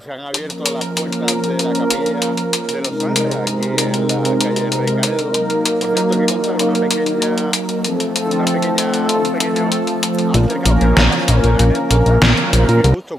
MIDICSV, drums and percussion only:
0, 0, Header, 1, 2, 480
1, 0, Start_track
1, 0, Key_signature, -5, "minor"
1, 0, Tempo, 625000
1, 263, Time_signature, 4, 2, 24, 8
1, 9940, End_track
2, 0, Start_track
2, 0, Title_t, "Drums"
2, 263, Note_on_c, 9, 42, 61
2, 340, Note_off_c, 9, 42, 0
2, 384, Note_on_c, 9, 42, 36
2, 460, Note_off_c, 9, 42, 0
2, 504, Note_on_c, 9, 42, 87
2, 580, Note_off_c, 9, 42, 0
2, 624, Note_on_c, 9, 42, 37
2, 701, Note_off_c, 9, 42, 0
2, 744, Note_on_c, 9, 42, 63
2, 821, Note_off_c, 9, 42, 0
2, 864, Note_on_c, 9, 42, 38
2, 941, Note_off_c, 9, 42, 0
2, 984, Note_on_c, 9, 42, 88
2, 1060, Note_off_c, 9, 42, 0
2, 1103, Note_on_c, 9, 42, 38
2, 1180, Note_off_c, 9, 42, 0
2, 1223, Note_on_c, 9, 42, 62
2, 1300, Note_off_c, 9, 42, 0
2, 1344, Note_on_c, 9, 42, 37
2, 1420, Note_off_c, 9, 42, 0
2, 1463, Note_on_c, 9, 42, 86
2, 1539, Note_off_c, 9, 42, 0
2, 1583, Note_on_c, 9, 42, 38
2, 1660, Note_off_c, 9, 42, 0
2, 1703, Note_on_c, 9, 42, 62
2, 1780, Note_off_c, 9, 42, 0
2, 1824, Note_on_c, 9, 42, 37
2, 1900, Note_off_c, 9, 42, 0
2, 1944, Note_on_c, 9, 42, 89
2, 2021, Note_off_c, 9, 42, 0
2, 2064, Note_on_c, 9, 42, 37
2, 2141, Note_off_c, 9, 42, 0
2, 2185, Note_on_c, 9, 42, 62
2, 2262, Note_off_c, 9, 42, 0
2, 2305, Note_on_c, 9, 42, 37
2, 2382, Note_off_c, 9, 42, 0
2, 2425, Note_on_c, 9, 42, 88
2, 2502, Note_off_c, 9, 42, 0
2, 2545, Note_on_c, 9, 42, 38
2, 2622, Note_off_c, 9, 42, 0
2, 2665, Note_on_c, 9, 42, 64
2, 2742, Note_off_c, 9, 42, 0
2, 2785, Note_on_c, 9, 42, 39
2, 2862, Note_off_c, 9, 42, 0
2, 2904, Note_on_c, 9, 42, 88
2, 2981, Note_off_c, 9, 42, 0
2, 3024, Note_on_c, 9, 42, 39
2, 3101, Note_off_c, 9, 42, 0
2, 3144, Note_on_c, 9, 42, 65
2, 3221, Note_off_c, 9, 42, 0
2, 3265, Note_on_c, 9, 42, 38
2, 3341, Note_off_c, 9, 42, 0
2, 3383, Note_on_c, 9, 42, 85
2, 3460, Note_off_c, 9, 42, 0
2, 3505, Note_on_c, 9, 42, 39
2, 3581, Note_off_c, 9, 42, 0
2, 3624, Note_on_c, 9, 42, 62
2, 3700, Note_off_c, 9, 42, 0
2, 3744, Note_on_c, 9, 42, 38
2, 3821, Note_off_c, 9, 42, 0
2, 3864, Note_on_c, 9, 42, 89
2, 3941, Note_off_c, 9, 42, 0
2, 3984, Note_on_c, 9, 42, 37
2, 4060, Note_off_c, 9, 42, 0
2, 4104, Note_on_c, 9, 42, 61
2, 4180, Note_off_c, 9, 42, 0
2, 4223, Note_on_c, 9, 42, 36
2, 4300, Note_off_c, 9, 42, 0
2, 4343, Note_on_c, 9, 42, 86
2, 4420, Note_off_c, 9, 42, 0
2, 4463, Note_on_c, 9, 42, 35
2, 4540, Note_off_c, 9, 42, 0
2, 4583, Note_on_c, 9, 42, 60
2, 4660, Note_off_c, 9, 42, 0
2, 4703, Note_on_c, 9, 42, 39
2, 4780, Note_off_c, 9, 42, 0
2, 4824, Note_on_c, 9, 42, 84
2, 4901, Note_off_c, 9, 42, 0
2, 4944, Note_on_c, 9, 42, 38
2, 5021, Note_off_c, 9, 42, 0
2, 5064, Note_on_c, 9, 42, 62
2, 5141, Note_off_c, 9, 42, 0
2, 5184, Note_on_c, 9, 42, 37
2, 5261, Note_off_c, 9, 42, 0
2, 5304, Note_on_c, 9, 42, 85
2, 5381, Note_off_c, 9, 42, 0
2, 5425, Note_on_c, 9, 42, 37
2, 5502, Note_off_c, 9, 42, 0
2, 5545, Note_on_c, 9, 42, 61
2, 5621, Note_off_c, 9, 42, 0
2, 5665, Note_on_c, 9, 42, 37
2, 5742, Note_off_c, 9, 42, 0
2, 5785, Note_on_c, 9, 42, 86
2, 5862, Note_off_c, 9, 42, 0
2, 5905, Note_on_c, 9, 42, 36
2, 5981, Note_off_c, 9, 42, 0
2, 6025, Note_on_c, 9, 42, 59
2, 6102, Note_off_c, 9, 42, 0
2, 6145, Note_on_c, 9, 42, 35
2, 6222, Note_off_c, 9, 42, 0
2, 6265, Note_on_c, 9, 42, 84
2, 6341, Note_off_c, 9, 42, 0
2, 6384, Note_on_c, 9, 42, 36
2, 6461, Note_off_c, 9, 42, 0
2, 6504, Note_on_c, 9, 42, 59
2, 6580, Note_off_c, 9, 42, 0
2, 6624, Note_on_c, 9, 42, 36
2, 6700, Note_off_c, 9, 42, 0
2, 6744, Note_on_c, 9, 42, 81
2, 6820, Note_off_c, 9, 42, 0
2, 6863, Note_on_c, 9, 42, 36
2, 6940, Note_off_c, 9, 42, 0
2, 6982, Note_on_c, 9, 42, 61
2, 7059, Note_off_c, 9, 42, 0
2, 7103, Note_on_c, 9, 42, 35
2, 7180, Note_off_c, 9, 42, 0
2, 7222, Note_on_c, 9, 42, 83
2, 7299, Note_off_c, 9, 42, 0
2, 7343, Note_on_c, 9, 42, 36
2, 7420, Note_off_c, 9, 42, 0
2, 7463, Note_on_c, 9, 42, 59
2, 7539, Note_off_c, 9, 42, 0
2, 7582, Note_on_c, 9, 42, 35
2, 7659, Note_off_c, 9, 42, 0
2, 7702, Note_on_c, 9, 42, 83
2, 7779, Note_off_c, 9, 42, 0
2, 7822, Note_on_c, 9, 42, 34
2, 7899, Note_off_c, 9, 42, 0
2, 7943, Note_on_c, 9, 42, 57
2, 8020, Note_off_c, 9, 42, 0
2, 8063, Note_on_c, 9, 42, 35
2, 8140, Note_off_c, 9, 42, 0
2, 8183, Note_on_c, 9, 42, 78
2, 8260, Note_off_c, 9, 42, 0
2, 8303, Note_on_c, 9, 42, 34
2, 8379, Note_off_c, 9, 42, 0
2, 8423, Note_on_c, 9, 38, 106
2, 8423, Note_on_c, 9, 42, 57
2, 8500, Note_off_c, 9, 38, 0
2, 8500, Note_off_c, 9, 42, 0
2, 8544, Note_on_c, 9, 42, 35
2, 8620, Note_off_c, 9, 42, 0
2, 8663, Note_on_c, 9, 42, 82
2, 8740, Note_off_c, 9, 42, 0
2, 8784, Note_on_c, 9, 42, 36
2, 8860, Note_off_c, 9, 42, 0
2, 8903, Note_on_c, 9, 42, 58
2, 8980, Note_off_c, 9, 42, 0
2, 9024, Note_on_c, 9, 42, 36
2, 9101, Note_off_c, 9, 42, 0
2, 9144, Note_on_c, 9, 42, 80
2, 9221, Note_off_c, 9, 42, 0
2, 9264, Note_on_c, 9, 42, 36
2, 9340, Note_off_c, 9, 42, 0
2, 9383, Note_on_c, 9, 38, 109
2, 9383, Note_on_c, 9, 42, 57
2, 9460, Note_off_c, 9, 38, 0
2, 9460, Note_off_c, 9, 42, 0
2, 9504, Note_on_c, 9, 42, 35
2, 9580, Note_off_c, 9, 42, 0
2, 9624, Note_on_c, 9, 42, 82
2, 9701, Note_off_c, 9, 42, 0
2, 9744, Note_on_c, 9, 42, 35
2, 9821, Note_off_c, 9, 42, 0
2, 9864, Note_on_c, 9, 42, 57
2, 9940, Note_off_c, 9, 42, 0
2, 9940, End_track
0, 0, End_of_file